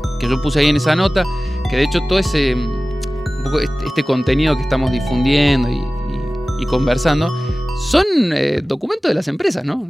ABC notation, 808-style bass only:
X:1
M:4/4
L:1/16
Q:1/4=149
K:E
V:1 name="808-style bass" clef=bass
E,,,6- E,,, B,,3 E,,,4 B,,,2 | F,,,6 F,,,8- F,,,2 | F,,,6 z4 F,,,6 | E,,,6 E,,,8- E,,,2 |
E,,,6- E,,, B,,3 E,,,4 B,,,2 |]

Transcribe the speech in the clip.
yo puse ahí en esa nota, que de hecho todo ese, mm, un poco este, este contenido que estamos difundiendo y, conversando, son eh, documentos de las empresas, ¿no?